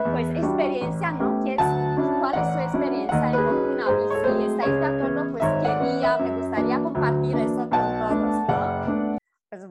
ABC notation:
X:1
M:4/4
L:1/16
Q:"Swing" 1/4=156
K:Bdor
V:1 name="Grand piano"
[Be]2 z12 z2 | [fa]6 z2 [df]8 | [^df]2 [GB]6 [G^B]2 [Ac]2 [GB]3 z | [Gc]6 z2 [ce]2 [df]4 [_Be]2- |
[_Be]2 z12 z2 | [fa]8 [df]8 |]
V:2 name="Grand piano"
E,,4 [=G,DEF]2 z2 A,,,4 [A,B,C=G]2 z2 | [D,,F,]4 [F,CDE]2 z2 A,,,4 [F,CDE]2 z2 | [^D,,^D,]4 [F,C^D]2 z2 G,,4 [F,G,A,^B,]2 z2 | [C,,C,]4 [E,B,C]2 z2 [G,,,G,,]4 [E,B,C]2 z2 |
F,,4 [E,F,^A,D]2 z2 [D,,F,]4 [E,F,A,D]2 z2 | [B,,,B,,]4 [A,B,D]2 z2 F,,,4 [A,B,D]2 z2 |]